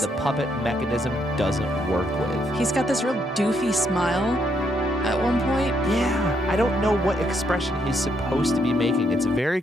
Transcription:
Already playing: A2 A3 C4 G4 A4 D5
0.10 D2 D3
1.14 E4
1.33 F#4
2.50 F#4
3.05 C2 C3
3.33 D4
3.68 G3
8.26 B3
8.31 D4
8.36 E4
8.96 A1 A2
9.34 A3

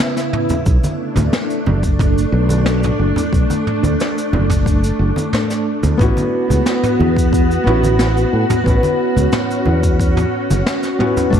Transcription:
Already playing: C#3 B3 E4
0.00 snare
0.16 snare, cabasa
0.33 mid tom
0.49 low conga, cabasa
0.66 B1 A3 D4, kick, cabasa
0.84 high conga, cabasa
1.16 D2, mid tom, low conga, cabasa
1.33 snare, cabasa
1.50 cabasa
1.66 F#1, high conga, low conga
1.83 kick, cabasa
1.99 kick, mid tom, cabasa
2.18 cabasa
2.32 B1
2.49 high conga, cabasa
2.66 snare, cabasa
2.83 mid tom, cabasa
2.99 F#1
3.16 low conga, cabasa
3.33 B1, kick, cabasa
3.50 high conga, cabasa
3.67 mid tom
3.83 D2, low conga, cabasa
4.00 snare, cabasa
4.18 cabasa
4.33 F#1, high conga, low conga
4.50 kick, mid tom, cabasa
4.66 kick, cabasa
4.84 cabasa
4.99 F#1
5.16 high conga, cabasa
5.33 snare, mid tom, cabasa
5.50 snare, cabasa
5.83 D2, low conga, cabasa
5.97 A1 B3 C#4 E4 F#4, kick, mid tom, cabasa
6.03 F#4
6.17 high conga, cabasa
6.50 C#2, low conga, cabasa
6.66 snare, cabasa
6.83 mid tom, cabasa
6.99 E2, high conga, low conga
7.17 kick, cabasa
7.33 kick, cabasa
7.51 cabasa
7.64 A1 B3 C#4 E4, mid tom
7.69 F#4
7.83 high conga, cabasa
7.99 snare, cabasa
8.17 cabasa
8.33 A2
8.50 mid tom, low conga, cabasa
8.64 A1 B3 C#4 E4, kick, cabasa
8.69 B4
8.83 high conga, cabasa
9.16 C#2, low conga, cabasa
9.32 snare, mid tom, cabasa
9.51 cabasa
9.66 E2, high conga, low conga
9.83 kick, cabasa
10.00 kick, cabasa
10.17 mid tom, cabasa
10.50 F#1, high conga, cabasa
10.66 snare, cabasa
10.83 snare, cabasa
10.99 B3 C#4 E4 F#4, mid tom
11.17 low conga, cabasa
11.30 B1 A3 C#4 D4, kick, cabasa
11.35 A3 F#4

